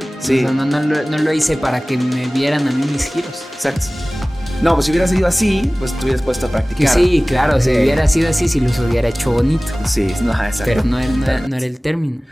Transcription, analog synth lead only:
0.01 0.33 D#5 loud
0.36 0.69 F5 loud
0.71 1.15 F5 loud
1.18 1.51 F5 loud
1.53 1.86 F5 medium
1.89 2.21 D#5 loud
2.24 2.56 F5 loud
2.59 3.03 F5 loud
3.06 3.29 F5 loud
3.76 4.08 F5 loud
4.11 4.44 G5 loud
4.46 4.90 G5 loud
4.93 5.26 G5 loud
5.28 5.61 G5 medium
5.64 5.96 F5 loud
5.99 6.31 G5 loud
6.34 6.78 G5 loud
6.81 7.13 G5 loud
7.16 7.48 G5 medium
7.51 7.83 D#5 loud
7.86 8.19 F5 loud
8.21 8.65 F5 loud
8.68 9.01 F5 loud
9.03 9.36 F5 medium
9.39 9.71 D#5 loud
9.74 10.06 F5 loud
10.09 10.53 F5 loud
10.67 10.76 D#5 loud
10.79 11.23 D#5 medium
11.26 11.47 F5 loud

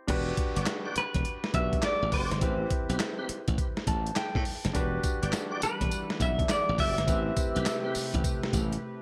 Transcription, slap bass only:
0.09 0.31 E1 loud
0.56 0.64 G1 medium
0.96 muted slap bass stroke soft
1.15 1.23 E1 medium
1.54 1.77 B1 medium
2.02 2.10 A1 medium
2.12 2.27 F#1 medium
2.31 2.39 G1 medium
2.41 2.64 A1 loud
2.89 2.97 B1 medium
3.29 muted slap bass stroke soft
3.48 3.56 A1 medium
3.87 4.10 A1 medium
4.35 4.43 A2 loud
4.65 4.73 F#1 loud
4.75 4.98 E1 medium
5.23 5.31 G1 loud
5.63 muted slap bass stroke soft
5.81 5.89 E1 medium
6.20 6.43 B1 medium
6.69 6.77 A1 medium
6.79 6.93 F#1 medium
6.98 7.06 G1 loud
7.08 7.31 A1 medium
7.56 7.64 B1 medium
7.96 muted slap bass stroke soft
8.14 8.22 A1 loud
8.53 8.76 A1 medium

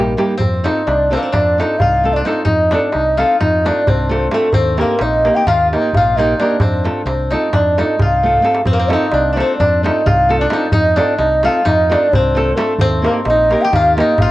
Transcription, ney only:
0.00 0.15 A#4 loud
0.38 0.67 C5 medium
0.66 0.88 D#5 medium
0.87 1.14 D5 medium
1.12 1.18 C5 medium
1.16 1.22 A#4 medium
1.20 1.34 C5 medium
1.33 1.61 D5 loud
1.59 1.80 D#5 medium
1.79 2.15 F5 loud
2.13 2.22 D5 medium
2.23 2.44 D#5 medium
2.45 2.74 D#5 medium
2.72 2.94 D5 medium
2.92 3.19 D#5 loud
3.18 3.40 F5 loud
3.40 3.69 D#5 loud
3.67 3.91 D5 medium
3.89 4.35 C5 medium
4.34 4.55 A4 medium
4.54 4.80 C5 loud
4.78 5.04 A#4 medium
5.02 5.36 D#5 loud
5.35 5.48 G5 loud
5.47 5.71 F5 loud
5.72 5.96 D#5 medium
5.95 6.18 F5 loud
6.16 6.38 D#5 loud
6.38 6.58 D5 medium
6.60 6.84 C5 loud
7.07 7.34 C5 medium
7.32 7.57 D#5 medium
7.56 7.83 D5 medium
7.82 8.02 D#5 medium
8.03 8.63 F5 loud
8.66 8.74 C5 medium
8.72 8.81 A#4 medium
8.80 8.90 C5 medium
8.89 9.12 D#5 medium
9.11 9.29 D5 medium
9.29 9.37 D5 medium
9.36 9.57 C5 loud
9.57 9.82 D5 medium
9.84 10.09 D#5 medium
10.08 10.39 F5 loud
10.39 10.52 D5 medium
10.50 10.71 D#5 medium
10.71 10.98 D#5 loud
10.97 11.17 D5 medium
11.17 11.46 D#5 loud
11.45 11.68 F5 medium
11.67 11.93 D#5 loud
11.92 12.14 D5 medium
12.13 12.58 C5 loud
12.56 12.78 A4 medium
12.79 13.02 C5 loud
13.04 13.10 A#4 medium
13.25 13.63 D#5 loud
13.62 13.75 G5 loud
13.74 13.97 F5 loud
13.97 14.21 D#5 medium
14.20 14.30 F5 loud

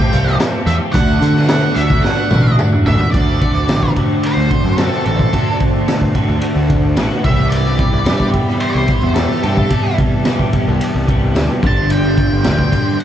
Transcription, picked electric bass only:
0.13 0.36 C2 medium
0.66 0.78 E2 loud
0.94 1.18 D2 loud
1.22 1.69 D3 medium
1.76 2.00 D2 medium
2.31 2.55 A1 medium
2.85 2.97 A1 loud
3.15 3.37 D2 loud
3.54 3.68 D2 medium
3.68 3.91 A1 medium
4.37 4.48 D2 medium
4.65 4.88 F#2 medium
5.06 5.29 A1 medium
6.29 6.40 D2 medium
6.55 6.97 D2 medium
6.97 7.09 A1 loud
7.25 7.83 C2 medium
7.93 8.08 C2 medium
8.06 8.30 G2 medium
8.75 8.87 C2 medium
9.03 9.26 E2 medium
9.44 9.67 G2 medium
10.68 10.79 C2 medium
10.95 11.37 C2 medium
11.37 11.48 D2 medium
11.63 12.22 G1 medium
12.32 12.47 G1 medium
12.46 12.69 D2 medium

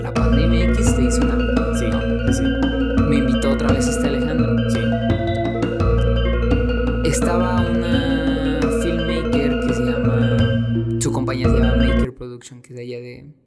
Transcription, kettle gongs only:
0.00 0.82 A#2 medium
0.16 2.23 A#4 medium
0.21 4.38 A#1 medium
0.86 0.94 B3 soft
2.27 2.35 B3 soft
2.97 5.06 A#4 medium
3.68 3.76 B3 soft
4.38 6.47 A#2 medium
5.09 5.17 B3 soft
5.80 7.88 A#4 medium
5.84 10.02 A#1 medium
6.51 6.59 B3 soft
7.92 8.00 B3 soft
8.63 10.70 A#4 medium
9.34 9.42 B3 soft
10.04 12.05 A#2 medium
10.74 10.82 B3 soft
11.44 12.05 A#4 medium
11.49 12.05 A#1 medium

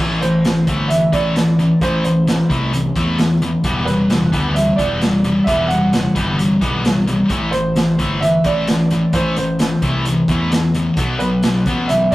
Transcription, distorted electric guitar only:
0.00 0.20 A2 medium
0.00 0.20 E3 medium
0.00 0.20 A3 medium
0.22 0.42 A2 medium
0.22 0.42 E3 medium
0.45 0.65 A2 medium
0.45 0.65 E3 medium
0.67 0.89 A2 medium
0.67 0.89 E3 medium
0.67 0.89 A3 medium
0.90 1.10 A2 medium
0.90 1.11 E3 medium
1.12 1.34 A2 medium
1.12 1.34 E3 medium
1.12 1.35 A3 medium
1.36 1.56 A2 medium
1.36 1.56 E3 medium
1.59 1.79 A2 soft
1.59 1.79 E3 medium
1.82 2.03 A2 medium
1.82 2.03 E3 medium
1.82 2.04 A3 medium
2.05 2.25 A2 medium
2.05 2.25 E3 medium
2.27 2.48 A2 medium
2.27 2.48 E3 medium
2.50 2.71 A2 medium
2.50 2.72 E3 medium
2.50 2.72 A3 medium
2.73 2.93 A2 medium
2.73 2.94 E3 medium
2.96 3.17 A2 medium
2.96 3.18 E3 medium
2.96 3.18 A3 medium
3.18 3.39 A2 medium
3.18 3.39 E3 medium
3.42 3.62 A2 medium
3.42 3.63 E3 medium
3.64 3.86 E3 medium
3.64 3.86 G3 medium
3.64 3.86 B3 medium
3.87 4.08 E3 medium
3.87 4.08 G3 medium
4.10 4.31 E3 medium
4.10 4.31 G3 medium
4.32 4.54 E3 medium
4.32 4.54 G3 medium
4.32 4.55 B3 medium
4.56 4.76 E3 medium
4.56 4.77 G3 medium
4.78 5.00 E3 medium
4.78 5.00 G3 medium
4.78 5.01 B3 medium
5.02 5.22 E3 medium
5.02 5.22 G3 medium
5.24 5.45 E3 medium
5.24 5.45 G3 medium
5.47 5.69 E3 medium
5.47 5.69 G3 medium
5.47 5.69 B3 medium
5.70 5.91 E3 medium
5.70 5.91 G3 medium
5.93 6.14 E3 medium
5.93 6.14 G3 medium
6.15 6.37 E3 medium
6.15 6.38 G3 medium
6.15 6.38 B3 medium
6.39 6.60 E3 medium
6.39 6.60 G3 medium
6.61 6.83 E3 medium
6.61 6.83 G3 medium
6.61 6.84 B3 medium
6.85 7.05 E3 medium
6.85 7.05 G3 medium
7.08 7.28 E3 medium
7.08 7.28 G3 medium
7.31 7.52 A2 medium
7.31 7.52 E3 medium
7.31 7.53 A3 medium
7.53 7.74 A2 medium
7.53 7.74 E3 medium
7.76 7.97 A2 medium
7.76 7.97 E3 medium
7.99 8.21 A2 medium
7.99 8.21 E3 medium
7.99 8.21 A3 medium
8.22 8.43 A2 medium
8.22 8.43 E3 medium
8.44 8.66 A2 medium
8.44 8.67 E3 medium
8.44 8.67 A3 medium
8.69 8.89 A2 medium
8.69 8.89 E3 medium
8.91 9.12 A2 medium
8.91 9.12 E3 medium
9.13 9.35 A2 medium
9.13 9.36 E3 medium
9.13 9.36 A3 medium
9.37 9.58 A2 medium
9.37 9.58 E3 medium
9.60 9.80 A2 medium
9.60 9.81 E3 medium
9.82 10.04 A2 medium
9.82 10.04 E3 medium
9.82 10.05 A3 medium
10.06 10.27 A2 medium
10.06 10.27 E3 medium
10.29 10.50 A2 medium
10.29 10.51 E3 medium
10.29 10.51 A3 medium
10.52 10.73 A2 medium
10.52 10.73 E3 medium
10.75 10.96 A2 medium
10.75 10.96 E3 medium
10.97 11.19 B2 medium
10.97 11.19 F#3 medium
10.97 11.20 B3 medium
11.21 11.41 B2 medium
11.21 11.42 F#3 medium
11.44 11.64 B2 medium
11.44 11.64 F#3 medium
11.67 11.88 B2 medium
11.67 11.89 F#3 medium
11.67 11.89 B3 medium
11.90 12.11 B2 medium
11.90 12.11 F#3 medium

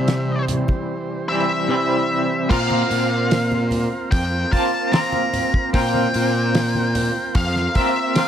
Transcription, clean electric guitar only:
0.00 1.26 C3 medium
0.00 1.27 E3 medium
0.00 1.27 G3 medium
0.00 1.27 C4 loud
0.00 1.27 E4 loud
1.28 1.67 C3 medium
1.28 1.68 E3 medium
1.28 1.68 G3 medium
1.28 1.67 C4 medium
1.28 1.67 E4 medium
1.68 2.47 C3 medium
1.68 2.48 E3 medium
1.68 2.48 G3 medium
1.68 2.48 C4 medium
1.68 2.49 E4 medium
2.49 4.49 A#3 medium
2.49 4.53 C4 medium
2.49 4.50 F4 medium
2.49 4.50 A#4 loud
4.51 4.91 A#3 medium
4.51 4.93 C4 medium
4.51 4.90 F4 medium
4.51 4.90 A#4 medium
4.92 5.71 A#3 medium
4.92 5.74 C4 medium
4.92 5.72 F4 medium
4.92 5.72 A#4 medium
5.73 7.73 A#3 medium
5.73 7.77 C4 loud
5.73 7.74 F4 loud
5.73 7.74 A#4 loud
7.75 8.14 A#3 medium
7.75 8.16 C4 medium
7.75 8.14 F4 medium
7.75 8.13 A#4 medium
8.15 8.28 A#3 medium
8.15 8.28 C4 medium
8.15 8.28 F4 medium
8.15 8.28 A#4 medium

